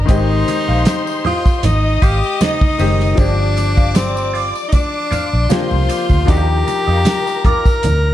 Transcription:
Already playing: tenor saxophone D#4
0.06 fingered electric bass G#1, grand piano D#3 G#3 C4, clean electric guitar G4, string section C5 C6, kick, closed hi-hat, tambourine
0.10 grand piano G4, clean electric guitar C5 D#5
0.48 muted clean electric guitar stroke, closed hi-hat, tambourine, muted conga
0.68 fingered electric bass A#1, clean electric guitar G4 C5 F5
0.85 muted clean electric guitar stroke, snare, closed hi-hat, tambourine, high conga
1.07 muted clean electric guitar stroke, tambourine
1.25 tenor saxophone F4, clean electric guitar G4 C5 D#5, open hi-hat, low conga
1.45 muted clean electric guitar stroke, kick, tambourine
1.63 fingered electric bass G#1, tenor saxophone D#4, string section D#5 D#6, muted clean electric guitar stroke, closed hi-hat, tambourine, muted conga, low conga
2.02 fingered electric bass G#1, clean electric guitar G4 C5 F5, tenor saxophone G4, kick, closed hi-hat, tambourine
2.23 muted clean electric guitar stroke, tambourine
2.41 tenor saxophone D#4, clean electric guitar G4 C5 D#5, snare, closed hi-hat, tambourine, high conga
2.61 muted clean electric guitar stroke, kick, high conga
2.78 fingered electric bass F#1, grand piano D#3 G#3 C4 G4, clean electric guitar G4 C5 D#5, open hi-hat, tambourine
3.00 snare, tambourine
3.15 fingered electric bass G1, grand piano F3 C4 D4, tenor saxophone D4, clean electric guitar F4 C5 D5, string section D5 D6, kick, closed hi-hat, tambourine
3.20 grand piano G4
3.56 muted clean electric guitar stroke, closed hi-hat, tambourine, muted conga
3.77 clean electric guitar F4 C5 F5, kick, tambourine
3.95 tenor saxophone C4, muted clean electric guitar stroke, snare, closed hi-hat, tambourine, high conga
4.16 muted clean electric guitar stroke, tambourine
4.33 clean electric guitar F4 C5 D5, open hi-hat
4.55 muted clean electric guitar stroke, tambourine
4.68 tenor saxophone D#4
4.72 tenor saxophone D4, muted clean electric guitar stroke, kick, closed hi-hat, tambourine, muted conga
5.11 clean electric guitar F4 C5 F5, muted fingered electric bass stroke, closed hi-hat, tambourine, low conga
5.31 fingered electric bass A#1, muted clean electric guitar stroke
5.49 grand piano F3 A#3 D4 G4, clean electric guitar F4 C5 D5, tenor saxophone F4, string section C5 C6, snare, closed hi-hat, tambourine, high conga
5.57 grand piano C4
5.71 fingered electric bass C2, muted clean electric guitar stroke, high conga
5.89 clean electric guitar F4 C5 D5, closed hi-hat, tambourine
6.09 fingered electric bass D2, kick, tambourine, high conga
6.25 fingered electric bass D#2, grand piano F3 D4 D#4, clean electric guitar F4 G4 D5, tenor saxophone G4, string section A#4 A#5, kick, closed hi-hat, tambourine
6.30 grand piano F#4
6.37 grand piano G4
6.67 muted clean electric guitar stroke, closed hi-hat, tambourine, muted conga
6.87 fingered electric bass F2, clean electric guitar F4 G4 D#5
7.05 muted clean electric guitar stroke, snare, closed hi-hat, tambourine, high conga
7.27 muted clean electric guitar stroke, tambourine
7.45 clean electric guitar F4 G4 D5, tenor saxophone A#4, kick, closed hi-hat, low conga
7.66 muted clean electric guitar stroke, kick, tambourine
7.83 fingered electric bass D2, muted clean electric guitar stroke, closed hi-hat, tambourine, muted conga, low conga

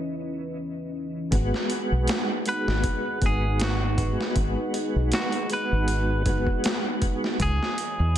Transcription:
Already playing: analog synth pad E3 C#4 B4 D#5
1.31 fingered electric bass G#1, tonewheel organ G#3 B3 F#4, analog synth pad D#4 G#4 B4 F#5, kick, closed hi-hat
1.54 snare
1.70 closed hi-hat
1.92 fingered electric bass B1
2.08 snare, closed hi-hat
2.46 tonewheel organ G#3 B3 F#4, clean electric guitar B4, closed hi-hat
2.68 fingered electric bass G#1, snare
2.84 kick, closed hi-hat
3.21 fingered electric bass G#1, tonewheel organ G#3 B3 F#4, kick, closed hi-hat
3.26 clean electric guitar G#4
3.60 snare, closed hi-hat
3.64 clean electric guitar F#4
3.98 kick, closed hi-hat
4.21 snare
4.36 fingered electric bass G#1, kick, closed hi-hat
4.74 closed hi-hat
4.96 fingered electric bass B1
5.12 clean electric guitar F#4, snare, closed hi-hat
5.32 closed hi-hat
5.50 tonewheel organ G#3 B3 F#4, clean electric guitar B4, closed hi-hat
5.72 fingered electric bass G#1
5.88 closed hi-hat
6.25 fingered electric bass F#1, tonewheel organ G#3 B3 F#4, kick, closed hi-hat
6.47 kick
6.64 snare, closed hi-hat
7.02 kick, closed hi-hat
7.24 snare
7.40 fingered electric bass C#2, analog synth pad E3 C#5 D#5 B5, clean electric guitar G#4, kick, closed hi-hat
7.63 snare
7.78 closed hi-hat
7.99 fingered electric bass E2

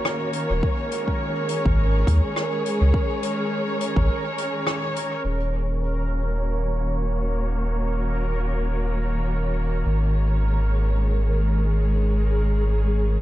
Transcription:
Already playing: string section D#3 A#3 C#4 F#4 C#5, synth texture A#4
0.05 cross-stick
0.33 closed hi-hat
0.50 sub bass D#1
0.63 kick
0.76 string section G#4
0.82 string section G#3
0.92 closed hi-hat
1.08 kick
1.49 closed hi-hat
1.65 sub bass G#1, kick
2.07 sub bass D#2, kick, closed hi-hat
2.36 cross-stick
2.66 closed hi-hat
2.81 sub bass C#2
2.94 kick
3.23 closed hi-hat
3.81 closed hi-hat
3.96 sub bass G#1, kick
4.38 closed hi-hat
4.67 cross-stick
4.96 closed hi-hat
5.24 sub bass D#1, string section D#3, synth texture A#4
5.38 string section A#3
5.92 string section F#4
9.86 sub bass G#1
9.96 string section G#3
10.60 string section G#4

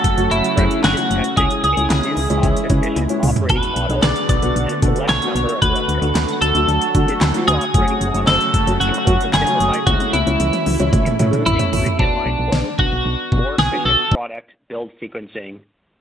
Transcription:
Already playing: analog synth pad C#3 F#3 A3 F#4, clean electric guitar A4
0.04 fm bass F#1, kick, closed hi-hat
0.17 fm bass F#1, grand piano A3 C#4 F#4, closed hi-hat
0.31 fm bass F#1, clean electric guitar E4, closed hi-hat
0.44 closed hi-hat
0.57 fm bass F#2, grand piano A3 C#4 G#4, kick, closed hi-hat
0.71 closed hi-hat
0.84 fm bass F#1, clean electric guitar F#4, snare, clap, closed hi-hat
0.97 grand piano A3 C#4 E4, closed hi-hat
1.11 fm bass F#1, closed hi-hat
1.24 closed hi-hat
1.37 fm bass C#2, analog synth pad E3 G#3 E4, grand piano G#3 C#4 E4, clean electric guitar G#4, kick, closed hi-hat
1.51 closed hi-hat
1.64 fm bass C#2, clean electric guitar G#4, closed hi-hat
1.77 fm bass C#2, grand piano G#3 C#4 E4, closed hi-hat
1.90 fm bass C#2, snare, clap, closed hi-hat
2.03 closed hi-hat
2.17 fm bass C#2, open hi-hat
2.30 fm bass C#2, grand piano G#3 C#4 E4, closed hi-hat
2.43 fm bass C#2, kick, closed hi-hat
2.57 closed hi-hat
2.70 fm bass C#3, grand piano G#3 C#4 E4, kick, closed hi-hat
2.83 closed hi-hat
2.96 fm bass C#2, closed hi-hat, high tom
3.09 grand piano G#3 C#4 E4, closed hi-hat
3.23 fm bass C#2, mid tom, open hi-hat
3.36 closed hi-hat, floor tom
3.49 fm bass B1, analog synth pad D3 A3 B3 F#4, grand piano B3 D4 F#4, clean electric guitar B4, kick, closed hi-hat
3.63 closed hi-hat
3.76 fm bass B1, closed hi-hat
3.89 fm bass B1, grand piano B3 D4 G#4, closed hi-hat
4.03 fm bass B1, clean electric guitar D5, snare, clap, closed hi-hat
4.16 closed hi-hat
4.29 fm bass B1, clean electric guitar D5, kick, closed hi-hat
4.42 fm bass B1, grand piano B3 D4 F#4, closed hi-hat
4.56 fm bass B1, closed hi-hat
4.69 closed hi-hat
4.82 fm bass B2, grand piano B3 D4 A4, kick, closed hi-hat
4.96 closed hi-hat
5.09 fm bass B1, clean electric guitar C#5, snare, clap, closed hi-hat
5.22 grand piano B3 D4 F#4, closed hi-hat
5.35 fm bass B1, closed hi-hat
5.49 closed hi-hat
5.62 fm bass D2, analog synth pad F#3, grand piano A3 D4 F#4, clean electric guitar B4, kick, closed hi-hat
5.76 closed hi-hat
5.88 fm bass D2, closed hi-hat
6.02 fm bass D2, grand piano A3 D4 F#4, closed hi-hat
6.15 fm bass D2, snare, clap, closed hi-hat
6.29 closed hi-hat
6.41 fm bass D2, clean electric guitar A4, closed hi-hat
6.55 fm bass D2, grand piano A3 D4 F#4, closed hi-hat
6.68 fm bass D2, closed hi-hat
6.81 closed hi-hat
6.95 fm bass D3, grand piano A3 D4 F#4, kick, closed hi-hat
7.08 closed hi-hat
7.21 fm bass D2, snare, clap, closed hi-hat
7.34 grand piano A3 D4 F#4, closed hi-hat
7.48 fm bass D2, clean electric guitar G#4, closed hi-hat
7.61 closed hi-hat
7.74 fm bass F#1, analog synth pad C#3 F#3 A3, grand piano A3 C#4 F#4, kick, closed hi-hat
7.88 closed hi-hat
8.01 fm bass F#1, closed hi-hat
8.14 fm bass F#1, grand piano A3 C#4 F#4, closed hi-hat
8.27 fm bass F#1, clean electric guitar A4, snare, clap, closed hi-hat
8.41 closed hi-hat
8.54 fm bass F#1, kick, closed hi-hat
8.67 fm bass F#1, grand piano A3 C#4 F#4, closed hi-hat
8.80 fm bass F#1, clean electric guitar F#4, closed hi-hat
8.94 closed hi-hat
9.07 fm bass F#2, grand piano A3 C#4 F#4, kick, closed hi-hat
9.21 closed hi-hat
9.33 fm bass F#1, clean electric guitar G#4, snare, clap, closed hi-hat
9.47 grand piano A3 C#4 F#4, closed hi-hat
9.60 fm bass F#1, closed hi-hat
9.74 closed hi-hat
9.87 fm bass C#2, analog synth pad E3 E4, grand piano G#3 C#4 E4, clean electric guitar F#4, kick, closed hi-hat, high tom
10.00 closed hi-hat, high tom
10.13 fm bass C#2, clean electric guitar E4, closed hi-hat, high tom
10.27 fm bass C#2, grand piano G#3 C#4 E4, closed hi-hat, high tom
10.40 fm bass C#2, closed hi-hat, mid tom
10.53 closed hi-hat, mid tom
10.66 fm bass C#2, open hi-hat, mid tom
10.80 fm bass C#2, grand piano G#3 C#4 E4, closed hi-hat, mid tom
10.93 fm bass A1, grand piano A3 C#4 E4, analog synth pad A3, kick, closed hi-hat, mid tom
11.06 closed hi-hat, mid tom
11.19 fm bass A2, grand piano A3 C#4 E4, closed hi-hat, mid tom
11.33 closed hi-hat, mid tom
11.46 fm bass A1, clean electric guitar E4, closed hi-hat, floor tom
11.59 grand piano A3 C#4 E4, closed hi-hat, floor tom
11.73 fm bass A1, floor tom, open hi-hat
11.86 closed hi-hat, floor tom
11.99 fm bass B1, grand piano B3 D4 F#4, clean electric guitar D4, kick
12.26 fm bass B1
12.39 fm bass B1
12.52 fm bass B1, snare
12.79 fm bass B1, grand piano B3 D4 F#4, clean electric guitar F#4, kick
12.92 fm bass B1
13.05 fm bass B1
13.32 fm bass B2, kick
13.58 fm bass B1, clean electric guitar G#4, snare
13.72 grand piano B3 D4 F#4
13.85 fm bass B1, clean electric guitar A4
14.12 fm bass D2, grand piano A3 D4 F#4, kick

